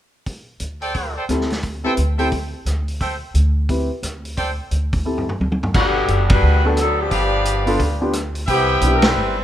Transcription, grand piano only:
0, 0, Header, 1, 2, 480
1, 0, Start_track
1, 0, Key_signature, 1, "major"
1, 0, Tempo, 342075
1, 372, Time_signature, 4, 2, 24, 8
1, 13238, End_track
2, 0, Start_track
2, 0, Title_t, "Grand piano"
2, 0, Program_c, 0, 0
2, 1804, Note_on_c, 0, 60, 50
2, 1821, Note_on_c, 0, 64, 41
2, 1826, Note_on_c, 0, 67, 41
2, 1834, Note_on_c, 0, 69, 52
2, 2080, Note_off_c, 0, 60, 0
2, 2088, Note_off_c, 0, 64, 0
2, 2091, Note_off_c, 0, 67, 0
2, 2095, Note_off_c, 0, 69, 0
2, 2579, Note_on_c, 0, 60, 46
2, 2591, Note_on_c, 0, 64, 39
2, 2592, Note_on_c, 0, 67, 44
2, 2601, Note_on_c, 0, 71, 50
2, 2750, Note_off_c, 0, 60, 0
2, 2756, Note_off_c, 0, 64, 0
2, 2756, Note_off_c, 0, 67, 0
2, 2761, Note_off_c, 0, 71, 0
2, 3065, Note_on_c, 0, 60, 47
2, 3070, Note_on_c, 0, 64, 43
2, 3074, Note_on_c, 0, 67, 44
2, 3082, Note_on_c, 0, 69, 55
2, 3233, Note_off_c, 0, 60, 0
2, 3236, Note_off_c, 0, 64, 0
2, 3238, Note_off_c, 0, 67, 0
2, 3242, Note_off_c, 0, 69, 0
2, 5176, Note_on_c, 0, 60, 40
2, 5185, Note_on_c, 0, 67, 37
2, 5186, Note_on_c, 0, 64, 39
2, 5200, Note_on_c, 0, 71, 46
2, 5449, Note_off_c, 0, 60, 0
2, 5453, Note_off_c, 0, 67, 0
2, 5454, Note_off_c, 0, 64, 0
2, 5461, Note_off_c, 0, 71, 0
2, 7088, Note_on_c, 0, 60, 43
2, 7093, Note_on_c, 0, 64, 42
2, 7100, Note_on_c, 0, 67, 39
2, 7104, Note_on_c, 0, 69, 53
2, 7366, Note_off_c, 0, 60, 0
2, 7368, Note_off_c, 0, 64, 0
2, 7372, Note_off_c, 0, 67, 0
2, 7373, Note_off_c, 0, 69, 0
2, 9331, Note_on_c, 0, 59, 62
2, 9332, Note_on_c, 0, 62, 53
2, 9341, Note_on_c, 0, 66, 55
2, 9354, Note_on_c, 0, 69, 72
2, 9488, Note_off_c, 0, 59, 0
2, 9489, Note_off_c, 0, 62, 0
2, 9493, Note_off_c, 0, 66, 0
2, 9500, Note_off_c, 0, 69, 0
2, 10750, Note_on_c, 0, 59, 62
2, 10763, Note_on_c, 0, 62, 54
2, 10766, Note_on_c, 0, 65, 63
2, 10777, Note_on_c, 0, 69, 70
2, 10916, Note_off_c, 0, 59, 0
2, 10923, Note_off_c, 0, 62, 0
2, 10924, Note_off_c, 0, 65, 0
2, 10930, Note_off_c, 0, 69, 0
2, 11239, Note_on_c, 0, 59, 54
2, 11246, Note_on_c, 0, 62, 52
2, 11252, Note_on_c, 0, 65, 49
2, 11253, Note_on_c, 0, 67, 62
2, 11400, Note_off_c, 0, 59, 0
2, 11404, Note_off_c, 0, 62, 0
2, 11407, Note_off_c, 0, 65, 0
2, 11407, Note_off_c, 0, 67, 0
2, 12373, Note_on_c, 0, 59, 51
2, 12379, Note_on_c, 0, 62, 48
2, 12387, Note_on_c, 0, 64, 47
2, 12392, Note_on_c, 0, 67, 54
2, 12644, Note_off_c, 0, 59, 0
2, 12646, Note_off_c, 0, 62, 0
2, 12651, Note_off_c, 0, 64, 0
2, 12653, Note_off_c, 0, 67, 0
2, 13238, End_track
0, 0, End_of_file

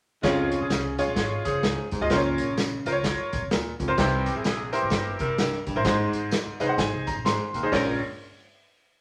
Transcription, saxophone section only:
0, 0, Header, 1, 2, 480
1, 0, Start_track
1, 0, Key_signature, -5, "minor"
1, 0, Tempo, 467654
1, 241, Time_signature, 4, 2, 24, 8
1, 9244, End_track
2, 0, Start_track
2, 0, Title_t, "Saxophone section"
2, 0, Program_c, 0, 65
2, 234, Note_on_c, 0, 49, 98
2, 234, Note_on_c, 0, 65, 118
2, 235, Note_on_c, 0, 56, 105
2, 601, Note_off_c, 0, 49, 0
2, 601, Note_off_c, 0, 65, 0
2, 602, Note_off_c, 0, 56, 0
2, 623, Note_on_c, 0, 61, 72
2, 625, Note_on_c, 0, 68, 79
2, 628, Note_on_c, 0, 53, 68
2, 699, Note_off_c, 0, 61, 0
2, 700, Note_off_c, 0, 68, 0
2, 702, Note_off_c, 0, 53, 0
2, 713, Note_on_c, 0, 68, 73
2, 715, Note_on_c, 0, 53, 74
2, 717, Note_on_c, 0, 61, 73
2, 952, Note_off_c, 0, 68, 0
2, 953, Note_off_c, 0, 53, 0
2, 954, Note_off_c, 0, 61, 0
2, 1001, Note_on_c, 0, 65, 84
2, 1007, Note_on_c, 0, 49, 77
2, 1008, Note_on_c, 0, 56, 75
2, 1459, Note_off_c, 0, 65, 0
2, 1462, Note_off_c, 0, 49, 0
2, 1462, Note_off_c, 0, 56, 0
2, 1487, Note_on_c, 0, 61, 74
2, 1490, Note_on_c, 0, 68, 85
2, 1493, Note_on_c, 0, 53, 79
2, 1942, Note_off_c, 0, 61, 0
2, 1944, Note_off_c, 0, 68, 0
2, 1945, Note_off_c, 0, 53, 0
2, 4083, Note_on_c, 0, 52, 109
2, 4083, Note_on_c, 0, 60, 112
2, 4084, Note_on_c, 0, 67, 120
2, 4447, Note_off_c, 0, 52, 0
2, 4447, Note_off_c, 0, 60, 0
2, 4447, Note_off_c, 0, 67, 0
2, 4474, Note_on_c, 0, 64, 73
2, 4475, Note_on_c, 0, 68, 80
2, 4546, Note_off_c, 0, 64, 0
2, 4547, Note_off_c, 0, 68, 0
2, 4559, Note_on_c, 0, 64, 72
2, 4559, Note_on_c, 0, 68, 87
2, 4796, Note_off_c, 0, 64, 0
2, 4796, Note_off_c, 0, 68, 0
2, 4865, Note_on_c, 0, 60, 80
2, 4865, Note_on_c, 0, 67, 83
2, 4867, Note_on_c, 0, 52, 76
2, 5313, Note_off_c, 0, 60, 0
2, 5313, Note_off_c, 0, 67, 0
2, 5314, Note_off_c, 0, 52, 0
2, 5337, Note_on_c, 0, 55, 80
2, 5337, Note_on_c, 0, 70, 84
2, 5340, Note_on_c, 0, 64, 79
2, 5789, Note_off_c, 0, 55, 0
2, 5789, Note_off_c, 0, 70, 0
2, 5790, Note_off_c, 0, 64, 0
2, 7922, Note_on_c, 0, 61, 87
2, 7923, Note_on_c, 0, 53, 94
2, 7925, Note_on_c, 0, 70, 97
2, 8128, Note_off_c, 0, 53, 0
2, 8128, Note_off_c, 0, 61, 0
2, 8130, Note_off_c, 0, 70, 0
2, 9244, End_track
0, 0, End_of_file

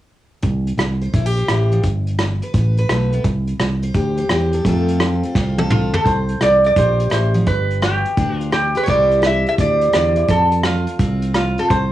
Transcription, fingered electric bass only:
0, 0, Header, 1, 2, 480
1, 0, Start_track
1, 0, Key_signature, 0, "major"
1, 0, Tempo, 352319
1, 580, Time_signature, 4, 2, 24, 8
1, 16230, End_track
2, 0, Start_track
2, 0, Title_t, "Fingered electric bass"
2, 0, Program_c, 0, 33
2, 589, Note_on_c, 0, 36, 80
2, 969, Note_off_c, 0, 36, 0
2, 1054, Note_on_c, 0, 36, 73
2, 1465, Note_off_c, 0, 36, 0
2, 1547, Note_on_c, 0, 34, 72
2, 1952, Note_off_c, 0, 34, 0
2, 2027, Note_on_c, 0, 33, 64
2, 2432, Note_off_c, 0, 33, 0
2, 2502, Note_on_c, 0, 31, 82
2, 3268, Note_off_c, 0, 31, 0
2, 3458, Note_on_c, 0, 33, 72
2, 3867, Note_off_c, 0, 33, 0
2, 3934, Note_on_c, 0, 35, 64
2, 4345, Note_off_c, 0, 35, 0
2, 4417, Note_on_c, 0, 36, 82
2, 4801, Note_off_c, 0, 36, 0
2, 4903, Note_on_c, 0, 36, 74
2, 5309, Note_off_c, 0, 36, 0
2, 5374, Note_on_c, 0, 38, 79
2, 5784, Note_off_c, 0, 38, 0
2, 5858, Note_on_c, 0, 40, 62
2, 6267, Note_off_c, 0, 40, 0
2, 6337, Note_on_c, 0, 41, 82
2, 7104, Note_off_c, 0, 41, 0
2, 7289, Note_on_c, 0, 36, 74
2, 8059, Note_off_c, 0, 36, 0
2, 8249, Note_on_c, 0, 36, 81
2, 8636, Note_off_c, 0, 36, 0
2, 8734, Note_on_c, 0, 36, 66
2, 9143, Note_off_c, 0, 36, 0
2, 9215, Note_on_c, 0, 34, 85
2, 9624, Note_off_c, 0, 34, 0
2, 9699, Note_on_c, 0, 33, 72
2, 10106, Note_off_c, 0, 33, 0
2, 10175, Note_on_c, 0, 31, 77
2, 10942, Note_off_c, 0, 31, 0
2, 11132, Note_on_c, 0, 38, 72
2, 11900, Note_off_c, 0, 38, 0
2, 12101, Note_on_c, 0, 36, 87
2, 12866, Note_off_c, 0, 36, 0
2, 13060, Note_on_c, 0, 38, 70
2, 13466, Note_off_c, 0, 38, 0
2, 13540, Note_on_c, 0, 40, 67
2, 13947, Note_off_c, 0, 40, 0
2, 14018, Note_on_c, 0, 41, 70
2, 14785, Note_off_c, 0, 41, 0
2, 14974, Note_on_c, 0, 36, 83
2, 15743, Note_off_c, 0, 36, 0
2, 15941, Note_on_c, 0, 36, 76
2, 16230, Note_off_c, 0, 36, 0
2, 16230, End_track
0, 0, End_of_file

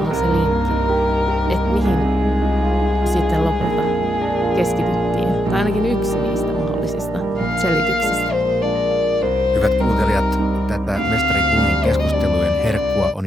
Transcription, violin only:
0, 0, Header, 1, 2, 480
1, 0, Start_track
1, 0, Key_signature, -3, "minor"
1, 0, Tempo, 584795
1, 85, Time_signature, 3, 2, 24, 8
1, 2966, Tempo, 604839
1, 3926, Tempo, 636267
1, 6326, Tempo, 592300
1, 10491, End_track
2, 0, Start_track
2, 0, Title_t, "Violin"
2, 0, Program_c, 0, 40
2, 87, Note_on_c, 0, 70, 74
2, 1487, Note_off_c, 0, 70, 0
2, 1518, Note_on_c, 0, 68, 75
2, 4407, Note_on_c, 0, 67, 58
2, 4418, Note_off_c, 0, 68, 0
2, 5709, Note_off_c, 0, 67, 0
2, 5868, Note_on_c, 0, 77, 77
2, 6585, Note_on_c, 0, 72, 68
2, 6597, Note_off_c, 0, 77, 0
2, 6824, Note_on_c, 0, 74, 64
2, 6836, Note_off_c, 0, 72, 0
2, 7309, Note_on_c, 0, 72, 72
2, 7321, Note_off_c, 0, 74, 0
2, 7782, Note_on_c, 0, 70, 75
2, 7794, Note_off_c, 0, 72, 0
2, 8489, Note_off_c, 0, 70, 0
2, 8732, Note_on_c, 0, 77, 92
2, 9439, Note_on_c, 0, 72, 73
2, 9451, Note_off_c, 0, 77, 0
2, 9556, Note_on_c, 0, 75, 70
2, 9568, Note_off_c, 0, 72, 0
2, 9665, Note_on_c, 0, 74, 75
2, 9677, Note_off_c, 0, 75, 0
2, 10153, Note_off_c, 0, 74, 0
2, 10158, Note_on_c, 0, 74, 67
2, 10491, Note_off_c, 0, 74, 0
2, 10491, End_track
0, 0, End_of_file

